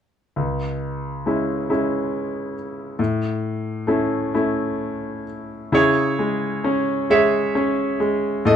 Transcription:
0.36 2.95 C#2 soft
1.26 1.68 G#3 soft
1.26 1.69 C#4 soft
1.26 1.68 E4 soft
1.70 2.53 G#3 soft
1.70 2.54 C#4 soft
1.70 2.53 E4 soft
2.99 5.67 A2 soft
3.87 4.33 A3 soft
3.87 4.33 C#4 soft
3.87 4.33 E4 soft
4.34 5.23 A3 soft
4.34 5.23 C#4 soft
4.34 5.23 E4 soft
5.72 8.41 C#3 soft
5.72 7.06 E4 soft
5.72 7.06 G#4 soft
5.72 7.09 C#5 medium
6.19 7.09 G#3 soft
6.64 7.54 C#4 soft
7.10 7.98 G#3 soft
7.10 8.42 G#4 soft
7.10 8.42 C#5 soft
7.10 8.50 E5 medium
7.55 8.43 C#4 soft
8.00 8.44 G#3 soft
8.45 8.56 A2 medium
8.45 8.56 A4 medium
8.45 8.56 D#5 medium

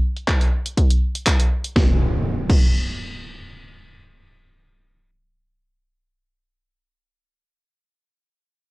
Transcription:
0.17 closed hi-hat soft
0.28 kick medium
0.28 clap loud
0.28 closed hi-hat medium
0.41 closed hi-hat soft
0.66 closed hi-hat soft
0.78 kick loud
0.78 closed hi-hat medium
0.91 closed hi-hat medium
1.15 closed hi-hat soft
1.27 kick medium
1.27 clap loud
1.27 closed hi-hat medium
1.40 closed hi-hat soft
1.64 closed hi-hat soft
1.76 kick loud
1.76 snare medium
1.76 impact medium
2.50 kick loud
2.50 crash medium

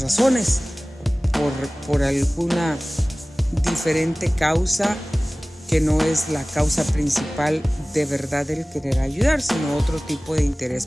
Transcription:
0.08 closed hi-hat soft
0.19 snare loud
0.19 clap medium
0.19 closed hi-hat medium
0.48 kick medium
0.48 closed hi-hat medium
0.66 closed hi-hat soft
0.77 closed hi-hat medium
1.06 kick medium
1.06 closed hi-hat medium
1.24 kick medium
1.24 closed hi-hat soft
1.35 snare loud
1.35 clap medium
1.35 closed hi-hat medium
1.64 closed hi-hat medium
1.83 closed hi-hat medium
1.93 kick loud
1.93 closed hi-hat medium
2.23 kick medium
2.23 closed hi-hat medium
2.41 closed hi-hat soft
2.51 snare loud
2.51 clap medium
2.51 closed hi-hat medium
2.81 closed hi-hat medium
2.99 kick medium
2.99 closed hi-hat soft
3.10 closed hi-hat medium
3.39 kick loud
3.39 closed hi-hat medium
3.57 kick medium
3.57 closed hi-hat soft
3.67 snare loud
3.67 clap medium
3.67 closed hi-hat medium
3.97 closed hi-hat medium
4.16 closed hi-hat medium
4.26 kick loud
4.26 closed hi-hat medium
4.55 kick medium
4.55 closed hi-hat medium
4.74 closed hi-hat soft
4.84 snare medium
4.84 clap medium
4.84 closed hi-hat medium
5.13 kick medium
5.13 closed hi-hat medium
5.32 closed hi-hat soft
5.43 closed hi-hat medium
5.72 kick medium
5.72 closed hi-hat medium
5.90 kick medium
5.90 closed hi-hat soft
6.01 snare loud
6.01 clap medium
6.01 closed hi-hat medium
6.30 closed hi-hat medium
6.49 closed hi-hat medium
6.60 kick loud
6.60 closed hi-hat medium
6.78 snare medium
6.89 kick medium
6.89 closed hi-hat medium
7.07 closed hi-hat soft
7.17 snare loud
7.17 clap medium
7.17 closed hi-hat medium
7.46 closed hi-hat medium
7.65 kick medium
7.65 closed hi-hat soft
8.92 kick loud
8.92 closed hi-hat medium
8.92 tambourine medium
8.92 shaker medium
9.10 shaker soft
9.21 kick medium
9.21 closed hi-hat medium
9.21 tambourine medium
9.21 shaker soft
9.39 closed hi-hat soft
9.39 shaker medium
9.50 snare loud
9.50 clap medium
9.50 closed hi-hat medium
9.50 tambourine medium
9.50 shaker medium
9.69 shaker medium
9.79 kick medium
9.79 open hi-hat medium
9.79 tambourine medium
9.79 shaker medium
9.97 closed hi-hat soft
9.97 shaker soft
10.08 closed hi-hat medium
10.08 tambourine medium
10.08 shaker medium
10.26 shaker medium
10.38 kick loud
10.38 closed hi-hat medium

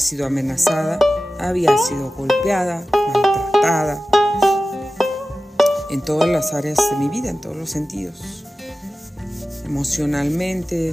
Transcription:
0.67 0.98 D#5 medium
1.01 1.62 D5 medium
1.68 2.26 C5 medium
2.30 2.87 C5 medium
2.93 3.14 G#4 medium
3.15 3.21 G#4 medium
3.24 3.50 G4 medium
3.54 4.08 G#4 medium
4.13 4.39 G#4 medium
4.42 4.96 G4 medium
5.00 5.55 C5 medium
5.60 6.14 D5 medium
6.21 6.75 D#5 medium
6.78 7.23 G#4 medium
7.23 7.40 A4 medium
7.40 7.57 A#4 medium
7.57 7.74 B4 medium
7.74 9.76 C5 medium

